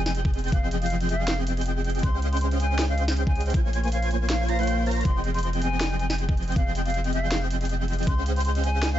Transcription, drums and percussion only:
0.06 snare medium
0.06 closed hi-hat medium
0.10 closed hi-hat medium
0.15 closed hi-hat medium
0.25 kick loud
0.34 closed hi-hat medium
0.39 closed hi-hat medium
0.44 closed hi-hat medium
0.48 closed hi-hat medium
0.52 kick loud
0.52 closed hi-hat medium
0.71 closed hi-hat medium
0.82 closed hi-hat medium
0.86 closed hi-hat medium
0.90 closed hi-hat medium
1.01 closed hi-hat medium
1.09 closed hi-hat medium
1.28 snare loud
1.28 closed hi-hat medium
1.47 closed hi-hat medium
1.57 closed hi-hat medium
1.61 closed hi-hat medium
1.66 closed hi-hat medium
1.84 closed hi-hat medium
1.90 closed hi-hat medium
1.95 closed hi-hat medium
1.99 closed hi-hat medium
2.03 kick loud
2.03 closed hi-hat medium
2.22 closed hi-hat medium
2.33 closed hi-hat medium
2.37 closed hi-hat medium
2.41 closed hi-hat medium
2.51 closed hi-hat medium
2.60 closed hi-hat medium
2.79 snare loud
2.79 closed hi-hat medium
2.98 closed hi-hat medium
3.08 snare medium
3.08 closed hi-hat medium
3.12 closed hi-hat medium
3.17 closed hi-hat medium
3.27 kick loud
3.35 closed hi-hat soft
3.41 closed hi-hat medium
3.46 closed hi-hat medium
3.50 closed hi-hat medium
3.54 kick loud
3.54 closed hi-hat medium
3.73 closed hi-hat medium
3.84 closed hi-hat medium
3.88 closed hi-hat medium
3.92 closed hi-hat medium
4.02 closed hi-hat medium
4.11 closed hi-hat medium
4.30 snare loud
4.30 closed hi-hat medium
4.49 closed hi-hat medium
4.59 closed hi-hat soft
4.63 closed hi-hat medium
4.67 closed hi-hat medium
4.86 closed hi-hat soft
4.91 closed hi-hat medium
4.97 closed hi-hat soft
5.01 closed hi-hat medium
5.05 kick loud
5.05 closed hi-hat medium
5.24 closed hi-hat medium
5.34 closed hi-hat soft
5.39 closed hi-hat medium
5.43 closed hi-hat medium
5.53 closed hi-hat medium
5.62 closed hi-hat medium
5.81 snare loud
5.81 closed hi-hat medium
5.99 closed hi-hat medium
6.10 snare medium
6.10 closed hi-hat soft
6.14 closed hi-hat medium
6.18 closed hi-hat medium
6.29 kick loud
6.37 closed hi-hat soft
6.43 closed hi-hat medium
6.48 closed hi-hat soft
6.52 closed hi-hat medium
6.56 kick loud
6.56 closed hi-hat medium
6.75 closed hi-hat medium
6.86 closed hi-hat soft
6.90 closed hi-hat medium
6.94 closed hi-hat medium
7.04 closed hi-hat medium
7.13 closed hi-hat medium
7.32 snare loud
7.32 closed hi-hat medium
7.51 closed hi-hat medium
7.61 closed hi-hat soft
7.65 closed hi-hat medium
7.69 closed hi-hat medium
7.88 closed hi-hat soft
7.93 closed hi-hat medium
7.99 closed hi-hat soft
8.03 closed hi-hat medium
8.07 kick loud
8.07 closed hi-hat medium
8.26 closed hi-hat medium
8.36 closed hi-hat medium
8.41 closed hi-hat medium
8.45 closed hi-hat medium
8.55 closed hi-hat medium
8.64 closed hi-hat medium
8.83 snare loud
8.83 closed hi-hat medium

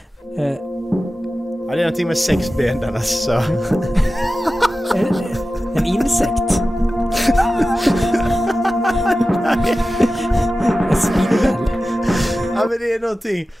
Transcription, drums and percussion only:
0.92 snare loud
2.32 snare loud
3.71 snare loud
5.02 snare soft
5.10 snare loud
6.50 snare loud
7.90 snare loud
9.29 snare loud
10.60 snare soft
10.69 snare medium
10.80 snare medium
10.92 snare medium
11.03 snare medium
11.15 snare medium
11.31 snare medium
11.39 closed hi-hat medium
11.73 closed hi-hat medium
12.08 snare loud
12.08 closed hi-hat medium
12.35 closed hi-hat soft
12.43 closed hi-hat medium

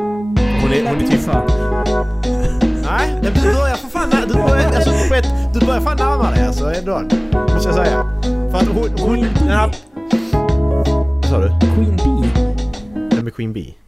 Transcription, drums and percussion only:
0.36 kick loud
0.36 closed hi-hat medium
0.36 crash medium
0.60 closed hi-hat soft
0.74 closed hi-hat medium
1.10 snare loud
1.10 closed hi-hat medium
1.33 kick medium
1.48 kick medium
1.48 closed hi-hat medium
1.86 closed hi-hat medium
2.23 closed hi-hat medium
2.61 snare loud
2.61 closed hi-hat medium
2.83 closed hi-hat soft
2.99 closed hi-hat medium
3.23 snare soft
3.36 kick loud
3.36 closed hi-hat medium
3.74 closed hi-hat medium
4.11 snare loud
4.11 closed hi-hat medium
4.33 kick medium
4.48 kick medium
4.48 closed hi-hat medium
4.86 closed hi-hat medium
5.23 closed hi-hat medium
5.61 snare loud
5.61 closed hi-hat medium
5.98 closed hi-hat medium
6.22 snare soft
6.35 kick loud
6.35 closed hi-hat medium
6.57 closed hi-hat soft
6.74 closed hi-hat medium
7.10 snare loud
7.10 closed hi-hat medium
7.33 kick medium
7.48 kick loud
7.48 closed hi-hat medium
7.85 closed hi-hat loud
8.23 closed hi-hat medium
8.60 snare loud
8.60 closed hi-hat medium
8.83 closed hi-hat soft
8.97 closed hi-hat medium
9.22 snare soft
9.35 kick loud
9.35 closed hi-hat medium
9.73 closed hi-hat medium
10.10 snare loud
10.10 closed hi-hat medium
10.33 kick medium
10.48 kick loud
10.48 closed hi-hat medium
10.85 closed hi-hat medium
11.23 closed hi-hat medium
11.61 snare loud
11.61 closed hi-hat medium
11.98 closed hi-hat medium
12.22 snare soft
12.35 kick loud
12.35 closed hi-hat medium
12.58 closed hi-hat soft
12.74 closed hi-hat medium
13.11 snare loud
13.11 closed hi-hat medium

